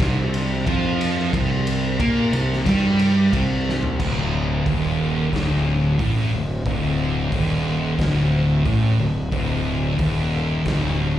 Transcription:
0.00 0.62 C2 loud
0.00 0.65 C3 loud
0.00 kick loud
0.00 snare loud
0.00 ride medium
0.34 ride medium
0.67 1.29 F2 loud
0.67 1.32 F3 loud
0.67 kick loud
0.67 ride loud
1.01 ride medium
1.32 1.96 C2 loud
1.32 1.98 C3 loud
1.32 kick loud
1.32 ride loud
1.67 ride medium
1.99 2.30 A#2 medium
1.99 2.32 A#3 loud
1.99 kick loud
1.99 ride loud
2.32 2.63 C2 medium
2.32 2.60 C3 medium
2.32 ride medium
2.53 snare soft
2.66 3.29 G2 loud
2.66 3.31 G3 loud
2.66 kick loud
2.66 snare loud
2.66 ride loud
2.99 ride medium
3.33 3.95 C2 loud
3.33 3.99 C3 loud
3.33 kick loud
3.33 ride loud
3.69 snare medium
3.83 floor tom medium
3.99 4.62 D1 medium
3.99 4.65 D2 loud
3.99 kick loud
3.99 crash medium
4.66 5.29 D#1 medium
4.66 5.32 D#2 loud
4.66 kick loud
4.66 open hi-hat medium
5.33 5.95 D1 medium
5.33 5.99 D2 loud
5.33 kick medium
5.33 snare loud
5.33 open hi-hat medium
5.99 6.30 A1 medium
5.99 6.32 A2 loud
5.99 kick loud
5.99 open hi-hat medium
6.33 6.64 D1 medium
6.33 6.60 D2 medium
6.66 7.29 D1 medium
6.66 7.32 D2 loud
6.66 kick loud
6.66 open hi-hat medium
7.32 7.95 D#1 medium
7.32 7.99 D#2 loud
7.32 kick loud
7.32 open hi-hat medium
7.98 8.62 D1 loud
7.98 8.66 D2 loud
7.98 kick medium
7.98 snare loud
7.98 open hi-hat medium
8.65 8.97 A1 loud
8.65 8.99 A2 loud
8.65 kick loud
8.65 open hi-hat medium
8.99 9.31 D1 medium
8.99 9.26 D2 medium
9.32 9.95 D1 loud
9.32 9.98 D2 loud
9.32 kick loud
9.32 open hi-hat medium
9.99 10.62 D#1 medium
9.99 10.65 D#2 loud
9.99 kick loud
9.99 open hi-hat medium
10.65 11.19 D1 medium
10.65 11.19 D2 loud
10.65 kick loud
10.65 snare loud
10.65 open hi-hat medium

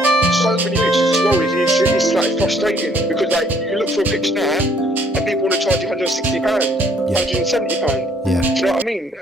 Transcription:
0.00 0.21 G4 medium
0.00 0.40 C5 medium
0.00 0.22 D5 medium
0.00 0.54 D5 loud
0.00 0.22 G5 medium
0.00 0.40 A5 medium
0.04 shekere medium
0.22 0.58 F3 medium
0.22 0.76 C5 medium
0.22 shekere medium
0.39 0.76 F3 medium
0.39 0.95 B4 medium
0.59 shekere medium
0.75 1.12 A4 medium
0.75 1.15 C5 medium
0.75 1.31 E5 medium
0.75 shekere medium
0.95 1.31 C4 medium
0.95 1.30 C5 medium
1.13 1.31 A4 medium
1.13 1.32 D5 medium
1.13 shekere medium
1.30 1.49 A4 medium
1.30 1.67 C5 medium
1.30 2.22 C5 medium
1.30 1.48 C5 medium
1.30 shekere medium
1.49 2.04 C5 medium
1.67 2.04 A3 medium
1.67 2.22 C5 medium
1.67 2.22 D5 medium
1.67 shekere medium
1.86 2.23 A3 medium
1.86 2.41 E5 medium
1.86 2.41 B5 medium
1.86 shekere medium
2.03 2.40 E4 medium
2.03 2.59 F4 medium
2.22 2.59 A4 medium
2.22 shekere medium
2.40 2.77 G3 medium
2.40 2.95 D5 medium
2.40 shekere medium
2.58 2.95 G3 medium
2.58 3.13 C5 medium
2.77 shekere medium
2.94 3.31 B4 medium
2.94 3.50 E5 medium
2.94 shekere medium
3.13 3.50 D4 medium
3.13 3.68 E5 medium
3.31 3.49 B4 medium
3.31 shekere medium
3.49 3.86 B4 medium
3.49 4.03 B4 medium
3.49 shekere medium
3.69 4.24 D5 medium
3.87 4.22 D4 medium
3.87 shekere medium
4.05 4.42 G3 medium
4.05 4.60 B4 medium
4.05 shekere medium
4.23 4.60 D4 medium
4.23 4.40 G4 medium
4.42 4.78 G4 medium
4.60 4.96 C4 medium
4.60 5.14 G5 medium
4.60 shekere medium
4.78 5.15 C4 medium
4.78 5.33 F5 medium
4.97 shekere medium
5.15 5.50 E5 medium
5.15 shekere medium
5.33 5.69 G4 medium
5.51 5.68 E5 medium
5.51 shekere medium
5.69 6.06 E5 medium
5.69 6.24 E5 medium
5.69 shekere medium
6.06 6.42 G4 medium
6.06 6.61 A5 medium
6.06 shekere medium
6.24 6.61 C4 medium
6.24 6.79 E5 medium
6.24 shekere medium
6.43 6.80 G4 medium
6.43 6.60 C5 medium
6.61 6.98 C5 medium
6.61 shekere medium
6.79 7.16 G3 medium
6.79 7.34 D5 medium
6.79 shekere medium
6.98 7.34 G3 medium
6.98 7.52 C5 medium
7.16 shekere medium
7.33 7.69 B4 medium
7.33 7.89 E5 medium
7.33 shekere medium
7.52 7.89 D4 medium
7.52 7.88 E5 medium
7.70 7.89 B4 medium
7.70 shekere medium
7.88 8.07 B4 medium
7.88 8.43 E5 medium
7.88 shekere medium
8.25 8.62 C4 medium
8.25 8.80 A5 medium
8.43 8.80 C4 medium
8.43 8.82 E5 medium
8.43 shekere medium
8.61 8.82 G4 medium
8.61 8.80 C5 medium

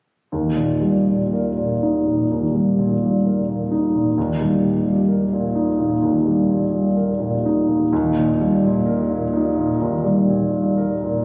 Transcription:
0.32 2.26 D#2 soft
0.56 0.96 A#2 soft
0.81 1.21 G3 soft
1.08 1.47 A#2 soft
1.33 1.72 A#4 soft
1.58 1.97 A#2 soft
1.83 2.21 D#4 soft
2.06 2.45 A#2 soft
2.31 4.13 D#2 soft
2.54 2.92 G3 soft
2.79 3.16 A#2 soft
3.03 3.39 G3 soft
3.26 3.62 A#4 soft
3.49 3.85 A#2 soft
3.71 4.08 D#4 soft
3.95 4.31 A#2 soft
4.18 5.98 D#2 soft
4.41 4.76 G3 soft
4.63 4.99 A#2 soft
4.86 5.22 G3 soft
5.08 5.45 A#4 soft
5.32 5.69 A#2 soft
5.55 5.92 D#4 soft
5.79 6.15 A#2 soft
6.02 7.88 D#2 soft
6.27 6.63 G3 soft
6.49 6.87 A#2 soft
6.73 7.11 G3 soft
6.97 7.35 A#4 soft
7.20 7.58 A#2 soft
7.45 7.83 D#4 soft
7.68 7.91 A#2 soft
7.93 9.77 D#2 medium
8.17 8.53 A#2 soft
8.41 8.77 G3 soft
8.64 9.01 A#2 soft
8.86 9.23 A#4 soft
9.10 9.47 A#2 soft
9.33 9.71 D#4 soft
9.58 9.95 A#2 soft
9.81 11.24 D#2 soft
10.04 10.43 G3 soft
10.29 10.68 A#2 soft
10.52 10.92 G3 soft
10.78 11.17 A#4 soft
11.04 11.24 A#2 soft

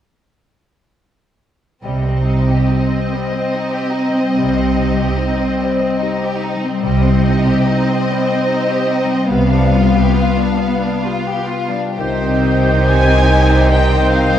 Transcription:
1.83 2.57 C2 soft
1.83 4.37 C3 soft
1.83 2.57 C3 soft
1.83 2.04 G3 soft
1.83 6.79 C4 soft
1.83 6.80 D#5 soft
2.04 2.27 C4 soft
2.13 4.08 G3 soft
2.26 2.49 D#4 soft
2.43 3.80 D#4 soft
2.49 2.71 G4 soft
2.70 2.92 D#4 soft
2.70 3.54 G4 soft
2.90 3.12 C4 soft
3.00 5.47 C5 soft
3.12 3.33 G3 soft
3.27 5.74 D#5 soft
3.32 3.53 C4 soft
3.53 3.74 D#4 soft
3.53 5.19 G4 soft
3.72 3.94 G4 soft
3.82 4.65 D#4 soft
3.92 4.15 D#4 soft
4.09 4.92 G3 soft
4.15 4.36 C4 soft
4.37 5.06 C2 soft
4.37 5.06 C3 soft
4.37 6.82 C3 soft
4.37 4.57 G3 soft
4.57 4.78 C4 soft
4.66 6.29 D#4 soft
4.77 4.99 D#4 soft
4.93 6.54 G3 soft
4.99 5.20 G4 soft
5.18 5.39 D#4 soft
5.18 6.01 G4 soft
5.38 5.60 C4 soft
5.48 7.93 C5 soft
5.60 5.81 G3 soft
5.75 8.21 D#5 soft
5.81 6.01 C4 soft
6.01 6.22 D#4 soft
6.01 7.66 G4 soft
6.22 6.43 G4 soft
6.30 7.38 D#4 soft
6.42 6.63 D#4 soft
6.56 7.10 G3 soft
6.63 6.84 C4 soft
6.82 7.54 C2 soft
6.82 9.30 C3 soft
6.82 7.54 C3 soft
6.82 7.03 G3 soft
6.82 9.28 C4 soft
6.82 9.28 D#5 soft
7.04 7.25 C4 soft
7.11 9.03 G3 soft
7.25 7.47 D#4 soft
7.39 8.75 D#4 soft
7.45 7.67 G4 soft
7.66 7.88 D#4 soft
7.66 8.47 G4 soft
7.87 8.08 C4 soft
7.95 9.35 C5 soft
8.10 8.30 G3 soft
8.22 9.35 D#5 soft
8.30 8.50 C4 soft
8.48 8.71 D#4 soft
8.48 10.16 G4 soft
8.70 8.91 G4 soft
8.76 9.35 D#4 soft
8.89 9.11 D#4 soft
9.04 9.58 G3 soft
9.10 9.32 C4 soft
9.30 10.03 C2 soft
9.30 11.97 C3 soft
9.30 10.03 C3 soft
9.30 11.73 B3 soft
9.30 9.52 B3 soft
9.30 11.74 F5 soft
9.52 9.74 D4 soft
9.59 11.67 G3 soft
9.73 9.95 F4 soft
9.87 11.35 F4 soft
9.95 10.17 G4 soft
10.17 10.39 F4 soft
10.17 11.04 G4 soft
10.38 10.61 D4 soft
10.46 12.02 B4 soft
10.58 10.82 B3 soft
10.75 12.02 F5 soft
10.81 11.05 D4 soft
11.05 11.29 F4 soft
11.05 12.42 G4 soft
11.27 11.52 G4 soft
11.36 12.02 F4 soft
11.48 11.74 F4 soft
11.68 14.12 G3 soft
11.68 11.96 D4 soft
11.94 14.39 C3 soft
11.94 14.39 C4 soft
11.94 14.39 D#4 soft
11.94 14.39 G4 soft
11.94 14.39 C5 soft
11.94 13.67 C5 soft
11.99 14.39 C2 soft
11.99 14.39 C3 soft
11.99 13.68 D#3 soft
11.99 14.39 G3 soft
11.99 14.39 D#4 soft
11.99 13.69 G6 soft
12.21 13.90 D#4 soft
12.43 13.69 G4 soft
12.64 13.48 C5 soft
12.86 13.26 D#5 soft
12.86 13.68 G#5 medium
13.06 14.39 G5 soft
13.28 14.39 D#5 soft
13.50 14.39 C5 soft
13.70 14.39 D#3 soft
13.70 14.39 G4 soft
13.70 14.39 C5 soft
13.70 14.14 G5 soft
13.70 14.39 G6 soft
13.92 14.32 D#4 soft
14.13 14.39 G3 soft
14.13 14.39 F5 medium
14.33 14.39 D#4 soft

